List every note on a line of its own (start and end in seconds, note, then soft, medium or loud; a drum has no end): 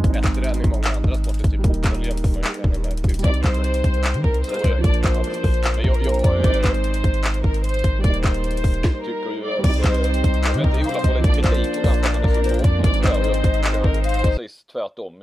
0.00 1.58 G#3 medium
0.04 0.23 G#1 loud
0.04 1.61 C4 medium
0.04 kick loud
0.04 closed hi-hat medium
0.10 1.64 D#4 medium
0.14 closed hi-hat medium
0.24 0.63 G#1 loud
0.24 kick loud
0.24 clap loud
0.24 closed hi-hat medium
0.34 closed hi-hat medium
0.44 closed hi-hat medium
0.54 closed hi-hat medium
0.64 1.02 G#1 loud
0.64 kick loud
0.64 closed hi-hat medium
0.74 closed hi-hat soft
0.84 clap loud
0.84 closed hi-hat medium
0.94 closed hi-hat medium
1.04 1.43 G#1 loud
1.04 kick medium
1.14 closed hi-hat soft
1.24 closed hi-hat medium
1.29 closed hi-hat medium
1.34 closed hi-hat medium
1.39 closed hi-hat soft
1.44 1.63 G#1 loud
1.44 kick loud
1.44 closed hi-hat medium
1.59 3.17 G3 medium
1.64 1.83 D#1 loud
1.64 3.21 A#3 medium
1.64 kick loud
1.64 closed hi-hat medium
1.69 3.24 D#4 medium
1.74 closed hi-hat medium
1.84 2.23 D#1 loud
1.84 kick loud
1.84 clap medium
1.84 closed hi-hat medium
1.94 closed hi-hat medium
2.04 closed hi-hat medium
2.11 closed hi-hat medium
2.17 closed hi-hat medium
2.24 2.43 D#1 loud
2.24 kick loud
2.24 open hi-hat medium
2.34 closed hi-hat soft
2.44 clap loud
2.44 closed hi-hat medium
2.54 closed hi-hat medium
2.64 2.96 D#1 loud
2.64 kick loud
2.74 closed hi-hat medium
2.84 closed hi-hat medium
2.91 3.04 D1 medium
2.91 closed hi-hat medium
2.97 closed hi-hat medium
3.04 3.23 D#1 loud
3.04 kick medium
3.04 closed hi-hat soft
3.09 closed hi-hat medium
3.14 closed hi-hat medium
3.19 4.78 G3 medium
3.19 closed hi-hat medium
3.24 3.43 C2 loud
3.24 4.81 C4 medium
3.24 3.41 D5 loud
3.24 kick loud
3.24 closed hi-hat medium
3.29 4.84 D#4 medium
3.34 closed hi-hat medium
3.44 3.83 C2 loud
3.44 4.20 C5 loud
3.44 kick loud
3.44 clap medium
3.44 closed hi-hat medium
3.54 closed hi-hat medium
3.64 closed hi-hat medium
3.74 closed hi-hat medium
3.84 4.16 C2 loud
3.84 kick loud
3.84 closed hi-hat medium
3.94 closed hi-hat soft
4.04 clap loud
4.04 closed hi-hat medium
4.14 4.24 D#3 loud
4.14 closed hi-hat medium
4.24 4.43 C2 loud
4.24 4.41 A#4 medium
4.24 kick medium
4.34 closed hi-hat medium
4.44 4.82 C5 medium
4.44 closed hi-hat medium
4.49 closed hi-hat medium
4.54 closed hi-hat medium
4.59 closed hi-hat soft
4.64 4.83 C2 loud
4.64 kick medium
4.64 closed hi-hat medium
4.79 5.99 F3 medium
4.84 5.03 A#1 loud
4.84 6.02 A#3 medium
4.84 5.01 D5 loud
4.84 kick loud
4.84 closed hi-hat medium
4.89 6.04 D4 medium
4.94 closed hi-hat medium
5.04 5.23 A#1 loud
5.04 5.80 C5 medium
5.04 kick loud
5.04 clap loud
5.04 closed hi-hat medium
5.14 closed hi-hat medium
5.24 closed hi-hat medium
5.34 closed hi-hat medium
5.44 5.82 A#1 loud
5.44 kick loud
5.44 open hi-hat medium
5.54 closed hi-hat soft
5.64 clap loud
5.64 closed hi-hat medium
5.74 closed hi-hat medium
5.84 6.23 A#1 loud
5.84 6.22 A#4 medium
5.84 kick loud
5.94 closed hi-hat soft
6.02 6.43 F3 medium
6.02 6.44 A#3 soft
6.02 closed hi-hat medium
6.07 6.45 D4 medium
6.07 closed hi-hat medium
6.14 closed hi-hat medium
6.19 closed hi-hat soft
6.24 6.43 F2 loud
6.24 6.41 D5 medium
6.24 kick loud
6.24 closed hi-hat medium
6.39 7.98 G#3 medium
6.44 6.63 G#1 loud
6.44 8.01 C4 medium
6.44 6.61 D5 loud
6.44 kick loud
6.44 closed hi-hat medium
6.50 8.04 D#4 medium
6.54 closed hi-hat medium
6.64 7.03 G#1 loud
6.64 7.40 C5 medium
6.64 kick loud
6.64 clap medium
6.64 closed hi-hat medium
6.74 closed hi-hat medium
6.84 closed hi-hat medium
6.94 closed hi-hat medium
7.04 7.43 G#1 loud
7.04 kick loud
7.04 closed hi-hat medium
7.14 closed hi-hat soft
7.24 clap loud
7.24 closed hi-hat medium
7.34 closed hi-hat medium
7.44 7.83 G#1 loud
7.44 7.61 A#4 medium
7.44 kick medium
7.54 closed hi-hat soft
7.64 8.02 C5 loud
7.64 closed hi-hat medium
7.69 closed hi-hat medium
7.74 closed hi-hat soft
7.79 closed hi-hat soft
7.84 8.03 G#1 loud
7.84 kick medium
7.84 closed hi-hat medium
7.99 9.57 G3 medium
8.04 8.23 D#1 loud
8.04 9.61 A#3 medium
8.04 8.21 D5 loud
8.04 kick loud
8.04 closed hi-hat medium
8.09 9.64 D#4 medium
8.14 closed hi-hat medium
8.24 8.63 D#1 loud
8.24 9.00 C5 medium
8.24 kick medium
8.24 clap loud
8.24 closed hi-hat medium
8.34 closed hi-hat medium
8.44 closed hi-hat medium
8.51 closed hi-hat medium
8.57 closed hi-hat medium
8.64 8.83 D#1 loud
8.64 kick loud
8.64 open hi-hat medium
8.74 closed hi-hat soft
8.84 kick loud
8.84 snare medium
9.04 9.42 A#4 medium
9.44 9.61 D5 medium
9.59 11.18 G3 medium
9.64 9.83 C2 loud
9.64 11.23 C3 medium
9.64 11.21 C4 medium
9.64 11.23 C4 medium
9.64 11.23 D#4 medium
9.64 11.23 G4 medium
9.64 9.81 D5 loud
9.64 kick loud
9.64 closed hi-hat medium
9.64 crash loud
9.69 11.24 D#4 medium
9.74 closed hi-hat medium
9.84 10.23 C2 loud
9.84 10.60 C5 loud
9.84 10.80 D#5 medium
9.84 kick loud
9.84 clap loud
9.84 closed hi-hat medium
9.94 closed hi-hat medium
10.04 closed hi-hat medium
10.14 closed hi-hat medium
10.24 10.56 C2 loud
10.24 kick loud
10.24 closed hi-hat medium
10.34 closed hi-hat medium
10.44 clap loud
10.44 closed hi-hat medium
10.54 10.64 D#3 loud
10.54 closed hi-hat medium
10.64 10.83 C2 loud
10.64 10.81 A#4 medium
10.64 kick medium
10.74 closed hi-hat medium
10.84 11.22 C5 medium
10.84 11.03 F5 medium
10.84 closed hi-hat medium
10.89 closed hi-hat medium
10.94 closed hi-hat medium
10.99 closed hi-hat soft
11.04 11.23 C2 loud
11.04 11.23 D#5 medium
11.04 kick loud
11.04 closed hi-hat medium
11.19 12.39 F3 medium
11.24 11.43 A#1 loud
11.24 12.83 F3 medium
11.24 12.42 A#3 medium
11.24 12.83 A#3 medium
11.24 12.83 D4 loud
11.24 11.41 D5 loud
11.24 kick loud
11.24 closed hi-hat medium
11.29 12.44 D4 medium
11.34 closed hi-hat medium
11.44 11.63 A#1 loud
11.44 12.20 C5 medium
11.44 12.40 D5 medium
11.44 kick loud
11.44 clap loud
11.44 closed hi-hat medium
11.54 closed hi-hat medium
11.64 closed hi-hat medium
11.74 closed hi-hat medium
11.84 12.22 A#1 loud
11.84 kick loud
11.84 open hi-hat medium
11.94 closed hi-hat soft
12.04 clap loud
12.04 closed hi-hat medium
12.14 closed hi-hat medium
12.24 12.62 A#1 loud
12.24 12.62 A#4 medium
12.24 kick loud
12.34 closed hi-hat medium
12.42 12.83 F3 medium
12.42 12.84 A#3 soft
12.42 12.63 C5 medium
12.42 closed hi-hat medium
12.47 12.85 D4 medium
12.47 closed hi-hat medium
12.54 closed hi-hat medium
12.59 closed hi-hat soft
12.64 12.83 F2 loud
12.64 12.83 D5 medium
12.64 12.81 D5 medium
12.64 kick loud
12.64 closed hi-hat medium
12.79 14.37 G#3 medium
12.84 13.03 G#1 loud
12.84 14.37 G#3 medium
12.84 14.37 C4 medium
12.84 14.37 D#4 loud
12.84 13.01 D5 loud
12.84 kick loud
12.84 closed hi-hat medium
12.89 14.37 D#4 medium
12.94 closed hi-hat medium
13.04 13.43 G#1 loud
13.04 13.80 C5 medium
13.04 14.00 D#5 medium
13.04 kick loud
13.04 clap loud
13.04 closed hi-hat medium
13.14 closed hi-hat medium
13.24 closed hi-hat medium
13.34 closed hi-hat medium
13.44 13.82 G#1 loud
13.44 kick loud
13.44 closed hi-hat medium
13.54 closed hi-hat soft
13.64 clap loud
13.64 closed hi-hat medium
13.74 closed hi-hat medium
13.84 14.23 G#1 loud
13.84 14.01 A#4 medium
13.84 kick loud
13.94 closed hi-hat medium
14.04 14.37 C5 loud
14.04 14.23 F5 loud
14.04 closed hi-hat medium
14.09 closed hi-hat medium
14.14 closed hi-hat medium
14.19 closed hi-hat soft
14.24 14.37 G#1 loud
14.24 14.37 D#5 medium
14.24 kick loud
14.24 closed hi-hat medium